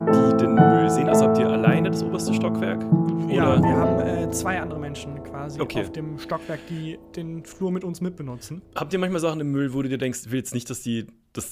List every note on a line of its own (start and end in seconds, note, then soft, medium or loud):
0.00 0.09 A2 soft
0.00 0.57 E3 soft
0.07 1.10 A2 soft
0.07 0.56 C4 soft
0.07 0.59 A4 medium
0.57 1.65 E3 soft
0.57 1.09 A4 soft
0.57 1.12 F#5 medium
1.07 2.87 E5 soft
1.11 2.25 A2 soft
1.11 2.90 A4 soft
1.66 2.90 E3 soft
2.27 3.59 A2 soft
2.92 3.55 E3 soft
3.39 7.12 A1 soft
3.48 7.21 E2 soft
3.57 7.30 E3 soft
3.63 7.38 C4 soft
3.63 7.36 A5 soft
3.74 7.47 A4 soft
3.82 7.55 E5 soft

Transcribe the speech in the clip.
die den Müll sehen? Also habt ihr alleine das oberste Stockwerk? Ja, wir haben äh, zwei andere Menschen quasi Okay. auf dem Stockwerk, die den Flur mit uns mitbenutzen. habt ihr manchmal Sachen im Müll, wo du dir denkst, willst nicht, dass die das